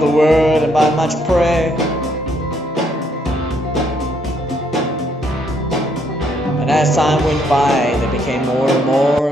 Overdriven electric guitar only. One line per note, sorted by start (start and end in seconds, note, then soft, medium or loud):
0.05 0.28 A#2 medium
0.05 0.28 D3 medium
0.29 0.52 A#2 medium
0.29 0.52 D3 medium
0.54 0.77 A#2 medium
0.54 0.78 D3 medium
0.78 1.01 A#2 medium
0.78 1.02 D3 medium
1.03 1.26 A#2 medium
1.03 1.26 D3 medium
1.27 1.51 C3 medium
1.27 1.52 E3 loud
1.27 1.52 G3 loud
1.53 1.76 C3 medium
1.53 1.75 E3 medium
1.77 2.00 C3 medium
1.77 2.00 E3 medium
2.02 2.25 C3 medium
2.02 2.25 E3 medium
2.26 2.49 C3 medium
2.26 2.49 E3 medium
2.51 2.74 C3 medium
2.51 2.74 E3 medium
2.76 2.98 C3 medium
2.76 2.99 E3 medium
3.00 3.23 C3 medium
3.00 3.23 E3 medium
3.27 3.50 F2 medium
3.27 3.50 C3 loud
3.27 3.50 F3 medium
3.51 3.73 F2 medium
3.51 3.73 C3 medium
3.75 3.98 F2 medium
3.75 3.98 C3 medium
4.00 4.22 F2 medium
4.00 4.23 C3 medium
4.24 4.46 F2 medium
4.24 4.47 C3 medium
4.50 4.72 F2 medium
4.50 4.72 C3 medium
4.75 4.97 F2 medium
4.75 4.97 C3 medium
4.99 5.21 F2 medium
4.99 5.21 C3 medium
5.23 5.46 C3 medium
5.23 5.46 E3 loud
5.23 5.47 G3 loud
5.47 5.70 C3 medium
5.47 5.70 E3 medium
5.72 5.94 C3 medium
5.72 5.95 E3 medium
5.97 6.19 C3 medium
5.97 6.19 E3 medium
6.20 6.43 G2 medium
6.20 6.44 D3 medium
6.20 6.44 G3 medium
6.44 6.67 G2 medium
6.44 6.68 D3 medium
6.68 6.91 G2 medium
6.68 6.91 D3 medium
6.93 7.16 G2 medium
6.93 7.16 D3 medium
7.16 7.91 F2 medium
7.16 7.91 C3 loud
7.16 7.91 F3 loud
7.16 7.92 A3 loud
7.16 7.92 C4 loud
7.16 7.91 F4 loud
7.93 8.18 F2 medium
7.93 8.16 C3 medium
7.93 8.17 F3 medium
7.93 8.17 A3 medium
7.93 8.17 C4 medium
7.93 8.17 F4 medium
8.16 8.90 D#3 medium
8.16 8.90 G3 medium
8.16 8.91 A#3 medium
8.16 8.91 D#4 medium
8.16 8.89 G4 medium
8.91 9.15 D#3 medium
8.91 9.15 G3 medium
8.91 9.15 A#3 medium
8.91 9.16 D#4 medium
8.91 9.15 G4 medium
9.14 9.19 A#2 medium
9.14 9.19 D3 medium
9.14 9.19 F3 loud
9.14 9.19 A#3 medium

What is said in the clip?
the Word, and by much prayer, And as time went by, they became more and more